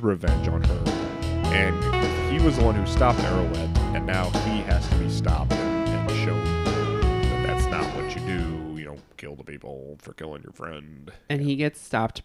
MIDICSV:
0, 0, Header, 1, 6, 480
1, 0, Start_track
1, 0, Key_signature, 4, "major"
1, 0, Tempo, 579151
1, 231, Time_signature, 4, 2, 24, 8
1, 9893, End_track
2, 0, Start_track
2, 0, Title_t, "Tenor saxophone"
2, 0, Program_c, 0, 66
2, 723, Note_on_c, 0, 64, 74
2, 1201, Note_on_c, 0, 68, 86
2, 1214, Note_off_c, 0, 64, 0
2, 1591, Note_off_c, 0, 68, 0
2, 1597, Note_on_c, 0, 66, 97
2, 1958, Note_off_c, 0, 66, 0
2, 1992, Note_on_c, 0, 64, 77
2, 2151, Note_off_c, 0, 64, 0
2, 2165, Note_on_c, 0, 64, 75
2, 3088, Note_off_c, 0, 64, 0
2, 4560, Note_on_c, 0, 64, 90
2, 5004, Note_off_c, 0, 64, 0
2, 5041, Note_on_c, 0, 68, 100
2, 5823, Note_on_c, 0, 66, 93
2, 5835, Note_off_c, 0, 68, 0
2, 7435, Note_off_c, 0, 66, 0
2, 9893, End_track
3, 0, Start_track
3, 0, Title_t, "Upright piano"
3, 0, Program_c, 1, 0
3, 219, Note_on_c, 1, 52, 72
3, 226, Note_on_c, 1, 56, 64
3, 228, Note_on_c, 1, 59, 73
3, 233, Note_on_c, 1, 68, 82
3, 603, Note_off_c, 1, 52, 0
3, 606, Note_off_c, 1, 56, 0
3, 608, Note_off_c, 1, 59, 0
3, 610, Note_off_c, 1, 68, 0
3, 702, Note_on_c, 1, 52, 59
3, 707, Note_on_c, 1, 56, 60
3, 712, Note_on_c, 1, 59, 58
3, 712, Note_on_c, 1, 61, 70
3, 1085, Note_off_c, 1, 52, 0
3, 1088, Note_off_c, 1, 56, 0
3, 1090, Note_off_c, 1, 59, 0
3, 1090, Note_off_c, 1, 61, 0
3, 1181, Note_on_c, 1, 52, 71
3, 1184, Note_on_c, 1, 56, 64
3, 1190, Note_on_c, 1, 59, 64
3, 1191, Note_on_c, 1, 68, 85
3, 1565, Note_off_c, 1, 52, 0
3, 1566, Note_off_c, 1, 56, 0
3, 1569, Note_off_c, 1, 59, 0
3, 1570, Note_off_c, 1, 68, 0
3, 1661, Note_on_c, 1, 52, 70
3, 1662, Note_on_c, 1, 56, 60
3, 1666, Note_on_c, 1, 59, 58
3, 1670, Note_on_c, 1, 68, 65
3, 2045, Note_off_c, 1, 52, 0
3, 2046, Note_off_c, 1, 56, 0
3, 2048, Note_off_c, 1, 59, 0
3, 2050, Note_off_c, 1, 68, 0
3, 2140, Note_on_c, 1, 52, 60
3, 2143, Note_on_c, 1, 56, 60
3, 2143, Note_on_c, 1, 59, 60
3, 2147, Note_on_c, 1, 68, 76
3, 2525, Note_off_c, 1, 52, 0
3, 2526, Note_off_c, 1, 56, 0
3, 2527, Note_off_c, 1, 59, 0
3, 2528, Note_off_c, 1, 68, 0
3, 2622, Note_on_c, 1, 52, 64
3, 2628, Note_on_c, 1, 56, 52
3, 2628, Note_on_c, 1, 59, 54
3, 2630, Note_on_c, 1, 68, 67
3, 3006, Note_off_c, 1, 52, 0
3, 3009, Note_off_c, 1, 56, 0
3, 3009, Note_off_c, 1, 59, 0
3, 3010, Note_off_c, 1, 68, 0
3, 3106, Note_on_c, 1, 52, 92
3, 3111, Note_on_c, 1, 56, 89
3, 3112, Note_on_c, 1, 59, 86
3, 3115, Note_on_c, 1, 66, 82
3, 3168, Note_on_c, 1, 68, 96
3, 3184, Note_off_c, 1, 66, 0
3, 3488, Note_off_c, 1, 52, 0
3, 3490, Note_off_c, 1, 56, 0
3, 3491, Note_off_c, 1, 59, 0
3, 3518, Note_off_c, 1, 68, 0
3, 3589, Note_on_c, 1, 52, 81
3, 3594, Note_on_c, 1, 56, 74
3, 3597, Note_on_c, 1, 59, 71
3, 3601, Note_on_c, 1, 68, 79
3, 3969, Note_off_c, 1, 52, 0
3, 3971, Note_off_c, 1, 56, 0
3, 3973, Note_off_c, 1, 59, 0
3, 3975, Note_off_c, 1, 68, 0
3, 4068, Note_on_c, 1, 52, 78
3, 4075, Note_on_c, 1, 57, 75
3, 4078, Note_on_c, 1, 61, 73
3, 4082, Note_on_c, 1, 69, 83
3, 4448, Note_off_c, 1, 52, 0
3, 4451, Note_off_c, 1, 57, 0
3, 4453, Note_off_c, 1, 61, 0
3, 4455, Note_off_c, 1, 69, 0
3, 4549, Note_on_c, 1, 52, 59
3, 4553, Note_on_c, 1, 57, 52
3, 4557, Note_on_c, 1, 59, 43
3, 4563, Note_on_c, 1, 64, 72
3, 4612, Note_on_c, 1, 61, 56
3, 4624, Note_off_c, 1, 59, 0
3, 4928, Note_off_c, 1, 52, 0
3, 4930, Note_off_c, 1, 57, 0
3, 4935, Note_off_c, 1, 64, 0
3, 4959, Note_off_c, 1, 61, 0
3, 5025, Note_on_c, 1, 52, 72
3, 5028, Note_on_c, 1, 61, 64
3, 5029, Note_on_c, 1, 57, 75
3, 5031, Note_on_c, 1, 73, 86
3, 5405, Note_off_c, 1, 52, 0
3, 5407, Note_off_c, 1, 57, 0
3, 5407, Note_off_c, 1, 61, 0
3, 5408, Note_off_c, 1, 73, 0
3, 5506, Note_on_c, 1, 52, 64
3, 5509, Note_on_c, 1, 57, 68
3, 5514, Note_on_c, 1, 61, 56
3, 5517, Note_on_c, 1, 69, 72
3, 5886, Note_off_c, 1, 52, 0
3, 5887, Note_off_c, 1, 57, 0
3, 5890, Note_off_c, 1, 61, 0
3, 5891, Note_off_c, 1, 69, 0
3, 5992, Note_on_c, 1, 51, 64
3, 5995, Note_on_c, 1, 54, 56
3, 5998, Note_on_c, 1, 59, 64
3, 6002, Note_on_c, 1, 66, 72
3, 6368, Note_off_c, 1, 51, 0
3, 6370, Note_off_c, 1, 54, 0
3, 6371, Note_off_c, 1, 59, 0
3, 6373, Note_off_c, 1, 66, 0
3, 6469, Note_on_c, 1, 51, 68
3, 6473, Note_on_c, 1, 54, 68
3, 6477, Note_on_c, 1, 59, 69
3, 6480, Note_on_c, 1, 66, 71
3, 6847, Note_off_c, 1, 51, 0
3, 6848, Note_off_c, 1, 54, 0
3, 6851, Note_off_c, 1, 59, 0
3, 6852, Note_off_c, 1, 66, 0
3, 6941, Note_on_c, 1, 51, 77
3, 6946, Note_on_c, 1, 54, 80
3, 6951, Note_on_c, 1, 59, 72
3, 6952, Note_on_c, 1, 66, 102
3, 7322, Note_off_c, 1, 51, 0
3, 7325, Note_off_c, 1, 54, 0
3, 7328, Note_off_c, 1, 59, 0
3, 7328, Note_off_c, 1, 66, 0
3, 7422, Note_on_c, 1, 51, 76
3, 7425, Note_on_c, 1, 54, 67
3, 7430, Note_on_c, 1, 59, 70
3, 7435, Note_on_c, 1, 66, 88
3, 7803, Note_off_c, 1, 51, 0
3, 7805, Note_off_c, 1, 54, 0
3, 7807, Note_off_c, 1, 59, 0
3, 7809, Note_off_c, 1, 66, 0
3, 9893, End_track
4, 0, Start_track
4, 0, Title_t, "Fingered electric bass"
4, 0, Program_c, 2, 33
4, 226, Note_on_c, 2, 28, 88
4, 548, Note_off_c, 2, 28, 0
4, 616, Note_on_c, 2, 30, 82
4, 692, Note_off_c, 2, 30, 0
4, 1009, Note_on_c, 2, 28, 88
4, 1157, Note_off_c, 2, 28, 0
4, 1186, Note_on_c, 2, 40, 87
4, 1437, Note_off_c, 2, 40, 0
4, 1494, Note_on_c, 2, 35, 76
4, 1640, Note_off_c, 2, 35, 0
4, 1670, Note_on_c, 2, 28, 93
4, 1920, Note_off_c, 2, 28, 0
4, 1981, Note_on_c, 2, 30, 65
4, 2124, Note_off_c, 2, 30, 0
4, 2155, Note_on_c, 2, 28, 93
4, 2475, Note_off_c, 2, 28, 0
4, 2541, Note_on_c, 2, 35, 75
4, 2616, Note_off_c, 2, 35, 0
4, 2631, Note_on_c, 2, 35, 89
4, 2880, Note_off_c, 2, 35, 0
4, 2936, Note_on_c, 2, 40, 91
4, 3081, Note_off_c, 2, 40, 0
4, 3113, Note_on_c, 2, 32, 89
4, 3362, Note_off_c, 2, 32, 0
4, 3412, Note_on_c, 2, 32, 85
4, 3806, Note_off_c, 2, 32, 0
4, 3900, Note_on_c, 2, 32, 77
4, 4044, Note_off_c, 2, 32, 0
4, 4072, Note_on_c, 2, 33, 105
4, 4392, Note_off_c, 2, 33, 0
4, 4463, Note_on_c, 2, 35, 81
4, 4537, Note_off_c, 2, 35, 0
4, 4856, Note_on_c, 2, 33, 90
4, 5000, Note_off_c, 2, 33, 0
4, 5033, Note_on_c, 2, 45, 87
4, 5280, Note_off_c, 2, 45, 0
4, 5334, Note_on_c, 2, 40, 75
4, 5479, Note_off_c, 2, 40, 0
4, 5511, Note_on_c, 2, 33, 86
4, 5759, Note_off_c, 2, 33, 0
4, 5818, Note_on_c, 2, 33, 81
4, 5961, Note_off_c, 2, 33, 0
4, 5990, Note_on_c, 2, 35, 88
4, 6310, Note_off_c, 2, 35, 0
4, 6384, Note_on_c, 2, 42, 83
4, 6456, Note_off_c, 2, 42, 0
4, 6465, Note_on_c, 2, 30, 81
4, 6715, Note_off_c, 2, 30, 0
4, 6768, Note_on_c, 2, 47, 82
4, 6914, Note_off_c, 2, 47, 0
4, 6950, Note_on_c, 2, 39, 64
4, 7198, Note_off_c, 2, 39, 0
4, 7251, Note_on_c, 2, 39, 83
4, 7643, Note_off_c, 2, 39, 0
4, 7735, Note_on_c, 2, 33, 73
4, 7879, Note_off_c, 2, 33, 0
4, 9893, End_track
5, 0, Start_track
5, 0, Title_t, "Muted fingered electric bass strokes"
5, 858, Note_on_c, 9, 29, 39
5, 941, Note_off_c, 9, 29, 0
5, 4703, Note_on_c, 9, 29, 39
5, 4786, Note_off_c, 9, 29, 0
5, 9893, End_track
6, 0, Start_track
6, 0, Title_t, "Drums"
6, 227, Note_on_c, 9, 42, 83
6, 229, Note_on_c, 9, 36, 89
6, 310, Note_off_c, 9, 42, 0
6, 312, Note_off_c, 9, 36, 0
6, 532, Note_on_c, 9, 36, 91
6, 536, Note_on_c, 9, 42, 73
6, 615, Note_off_c, 9, 36, 0
6, 619, Note_off_c, 9, 42, 0
6, 712, Note_on_c, 9, 42, 78
6, 716, Note_on_c, 9, 38, 99
6, 795, Note_off_c, 9, 42, 0
6, 799, Note_off_c, 9, 38, 0
6, 1013, Note_on_c, 9, 42, 67
6, 1096, Note_off_c, 9, 42, 0
6, 1195, Note_on_c, 9, 42, 93
6, 1278, Note_off_c, 9, 42, 0
6, 1504, Note_on_c, 9, 42, 51
6, 1586, Note_off_c, 9, 42, 0
6, 1674, Note_on_c, 9, 42, 72
6, 1682, Note_on_c, 9, 38, 96
6, 1757, Note_off_c, 9, 42, 0
6, 1765, Note_off_c, 9, 38, 0
6, 1983, Note_on_c, 9, 36, 92
6, 1987, Note_on_c, 9, 42, 87
6, 2066, Note_off_c, 9, 36, 0
6, 2070, Note_off_c, 9, 42, 0
6, 2079, Note_on_c, 9, 38, 34
6, 2157, Note_on_c, 9, 36, 93
6, 2160, Note_on_c, 9, 42, 78
6, 2162, Note_off_c, 9, 38, 0
6, 2240, Note_off_c, 9, 36, 0
6, 2243, Note_off_c, 9, 42, 0
6, 2459, Note_on_c, 9, 36, 89
6, 2462, Note_on_c, 9, 42, 65
6, 2542, Note_off_c, 9, 36, 0
6, 2545, Note_off_c, 9, 42, 0
6, 2556, Note_on_c, 9, 38, 33
6, 2635, Note_on_c, 9, 42, 75
6, 2638, Note_off_c, 9, 38, 0
6, 2639, Note_on_c, 9, 38, 97
6, 2718, Note_off_c, 9, 42, 0
6, 2722, Note_off_c, 9, 38, 0
6, 2934, Note_on_c, 9, 42, 73
6, 3017, Note_off_c, 9, 42, 0
6, 3112, Note_on_c, 9, 36, 84
6, 3116, Note_on_c, 9, 42, 88
6, 3195, Note_off_c, 9, 36, 0
6, 3199, Note_off_c, 9, 42, 0
6, 3425, Note_on_c, 9, 42, 58
6, 3508, Note_off_c, 9, 42, 0
6, 3511, Note_on_c, 9, 42, 59
6, 3594, Note_off_c, 9, 42, 0
6, 3594, Note_on_c, 9, 42, 85
6, 3602, Note_on_c, 9, 38, 101
6, 3677, Note_off_c, 9, 42, 0
6, 3685, Note_off_c, 9, 38, 0
6, 3903, Note_on_c, 9, 36, 90
6, 3905, Note_on_c, 9, 42, 81
6, 3986, Note_off_c, 9, 36, 0
6, 3988, Note_off_c, 9, 42, 0
6, 3992, Note_on_c, 9, 38, 33
6, 4074, Note_on_c, 9, 42, 82
6, 4075, Note_off_c, 9, 38, 0
6, 4076, Note_on_c, 9, 36, 90
6, 4157, Note_off_c, 9, 42, 0
6, 4159, Note_off_c, 9, 36, 0
6, 4379, Note_on_c, 9, 36, 82
6, 4383, Note_on_c, 9, 42, 74
6, 4462, Note_off_c, 9, 36, 0
6, 4466, Note_off_c, 9, 42, 0
6, 4561, Note_on_c, 9, 42, 74
6, 4564, Note_on_c, 9, 38, 100
6, 4643, Note_off_c, 9, 42, 0
6, 4647, Note_off_c, 9, 38, 0
6, 4859, Note_on_c, 9, 42, 74
6, 4941, Note_off_c, 9, 42, 0
6, 5043, Note_on_c, 9, 42, 93
6, 5126, Note_off_c, 9, 42, 0
6, 5349, Note_on_c, 9, 42, 55
6, 5432, Note_off_c, 9, 42, 0
6, 5515, Note_on_c, 9, 42, 80
6, 5523, Note_on_c, 9, 38, 108
6, 5598, Note_off_c, 9, 42, 0
6, 5606, Note_off_c, 9, 38, 0
6, 5821, Note_on_c, 9, 36, 89
6, 5828, Note_on_c, 9, 42, 73
6, 5904, Note_off_c, 9, 36, 0
6, 5911, Note_off_c, 9, 42, 0
6, 5994, Note_on_c, 9, 36, 90
6, 5994, Note_on_c, 9, 42, 88
6, 6077, Note_off_c, 9, 36, 0
6, 6077, Note_off_c, 9, 42, 0
6, 6297, Note_on_c, 9, 36, 88
6, 6298, Note_on_c, 9, 42, 71
6, 6380, Note_off_c, 9, 36, 0
6, 6381, Note_off_c, 9, 42, 0
6, 6389, Note_on_c, 9, 38, 34
6, 6471, Note_off_c, 9, 38, 0
6, 6474, Note_on_c, 9, 42, 77
6, 6478, Note_on_c, 9, 38, 107
6, 6557, Note_off_c, 9, 42, 0
6, 6561, Note_off_c, 9, 38, 0
6, 6775, Note_on_c, 9, 42, 68
6, 6858, Note_off_c, 9, 42, 0
6, 6867, Note_on_c, 9, 42, 52
6, 6950, Note_off_c, 9, 42, 0
6, 6950, Note_on_c, 9, 36, 86
6, 6958, Note_on_c, 9, 42, 88
6, 7033, Note_off_c, 9, 36, 0
6, 7041, Note_off_c, 9, 42, 0
6, 7260, Note_on_c, 9, 42, 54
6, 7343, Note_off_c, 9, 42, 0
6, 7430, Note_on_c, 9, 42, 84
6, 7438, Note_on_c, 9, 38, 109
6, 7513, Note_off_c, 9, 42, 0
6, 7521, Note_off_c, 9, 38, 0
6, 7736, Note_on_c, 9, 42, 82
6, 7737, Note_on_c, 9, 36, 90
6, 7819, Note_off_c, 9, 42, 0
6, 7820, Note_off_c, 9, 36, 0
6, 7827, Note_on_c, 9, 38, 31
6, 7909, Note_off_c, 9, 38, 0
6, 9893, End_track
0, 0, End_of_file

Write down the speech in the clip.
revenge on her, and he was the one who stopped Arrowette, and now he has to be stopped and and shown that that's not what you do. You don't kill the people for killing your friend. and he gets stopped